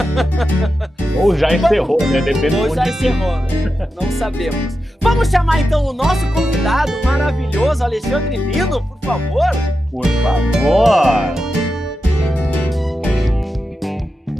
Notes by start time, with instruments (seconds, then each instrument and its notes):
Already playing: upright bass D2
0.00 steel-string acoustic guitar D3 F#3 A3 D4 F#4 A4
0.32 steel-string acoustic guitar A3 D4 F#4
0.49 steel-string acoustic guitar D3 F#3 A3 D4 F#4 A4
0.98 upright bass A1, steel-string acoustic guitar D3 F#3 A3 D4 F#4 A4
1.50 steel-string acoustic guitar D3 F#3 A3 D4 F#4 A4
1.99 upright bass G1, steel-string acoustic guitar D3 F3 A#3 D4 G4 C5, accordion F4
2.31 steel-string acoustic guitar A#3 D4 G4 A#4, accordion D4
2.49 steel-string acoustic guitar D3 F3 A#3 D4 F4 G4, accordion A#3
2.82 accordion C4, steel-string acoustic guitar G4
3.00 upright bass F1, steel-string acoustic guitar F3 C4 D#4 A4
3.49 steel-string acoustic guitar F3 C4 D#4 A4
4.00 upright bass F1, steel-string acoustic guitar F3 A#3 D4 G#4
4.33 steel-string acoustic guitar A#3 D4 G#4
4.51 steel-string acoustic guitar F3 A#3 D4 G#4
5.01 upright bass G1, steel-string acoustic guitar C3 G3 A#3 D#4 G4
5.52 steel-string acoustic guitar C3 G3 A#3 D#4 G4
6.01 upright bass A1, steel-string acoustic guitar E3 G3 C#4 E4 A4 E5, accordion G4
6.34 steel-string acoustic guitar C#4 E4 A4 C#5, accordion E4
6.51 steel-string acoustic guitar E3 G3 C#4 E4 G4 A4, accordion C#4
6.84 accordion C4, steel-string acoustic guitar A4
7.02 upright bass D2, steel-string acoustic guitar D3 A3 C4 F#4 A4
7.52 steel-string acoustic guitar D3 A3 C4 F#4 A4
8.03 upright bass G1, steel-string acoustic guitar D3 G3 A#3 D4 G4
8.36 steel-string acoustic guitar A#3 D4 G4
8.53 steel-string acoustic guitar D3 G3 A#3 D4 G4
9.03 upright bass D2, steel-string acoustic guitar D3 G3 A#3 D4 G4
9.52 steel-string acoustic guitar D3 G3 A#3 D4 G4
10.02 upright bass A#1, steel-string acoustic guitar D3 F3 A#3 D4 A4 A#4, accordion D4
10.35 steel-string acoustic guitar A#3 D4 A4
10.51 steel-string acoustic guitar D3 F3 A#3 D4 A4 D5, accordion F4
10.83 accordion F4, steel-string acoustic guitar C5
11.03 upright bass F1, steel-string acoustic guitar D3 F3 A#3 D4 A4
11.34 accordion D4, steel-string acoustic guitar A#4
11.53 steel-string acoustic guitar D3 F3 A#3 D4 A4, accordion D4
12.04 upright bass D2, steel-string acoustic guitar D3 A3 C4 F#4 A4
12.36 steel-string acoustic guitar C4 F#4 A4
12.53 steel-string acoustic guitar D3 A3 C4 F#4 A4
13.04 upright bass A1, steel-string acoustic guitar D3 A3 C4 F#4 A4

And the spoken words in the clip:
Ou já encerrou, Vamos... né? Depende Ou já encerrou, né? não sabemos. Vamos chamar então o nosso convidado maravilhoso, Alexandre Lino, por favor. Por favor.